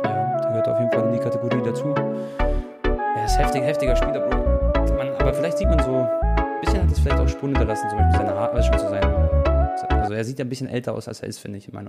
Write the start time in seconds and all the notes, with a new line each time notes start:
0.04 C#3 A3 E4 F#4 C#5 F#5
0.33 E5
0.92 C#3 A3 E4 F#4 C#5
1.51 C#3 A3 E4 F#4 B4 C#5
1.81 C#5
1.96 C#3 A3 E4 F#4 A4
2.39 D1 B3 D4 F#4 A4 D5
2.84 D1 B3 D4 F#4 A4 D5
2.98 G#5
3.28 E1 F#5
3.43 B3 D4 F#4 A4 D5
3.57 D5
3.86 D1 E5
4.02 B3 D4 F#4 A4 D5
4.16 D5
4.31 E1 B3 D4 F#4 A4 D5
4.45 B1 C#5
4.61 A#1
4.68 D5
4.74 A1 C#4 E4 G#4 A4 C#5 E5
5.19 A1 C#3 E4 G#4 A4 D5 E5
5.63 B1 E5
5.78 C#4 E4 G#4 A4 E5
5.92 E5
6.22 A1 G#5
6.37 C#4 E4 G#4 A4 C#5
6.66 B1 C#4 E4 G#4 A4 E5
6.81 D#2
6.96 D2
7.10 C#2 C#4 E4 G#4 B4 E5
7.55 C#2 C#4 E4 G#4 B4 E5
7.69 G#5
7.98 E2 F#5
8.14 C#4 E4 G#4 B4 C#5
8.28 D5
8.57 B1 E5
8.73 C#4 E4 G#4 B4 E5
8.87 D5
9.02 C#2 C#4 E4 G#4 B4 F#5
9.16 D#2 C#5
9.31 D2 C#5
9.45 C#2 C#4 E4 F#4 A4 E5
9.61 F#5
9.90 C#2 C#4 E4 F#4 A4 E5 F#5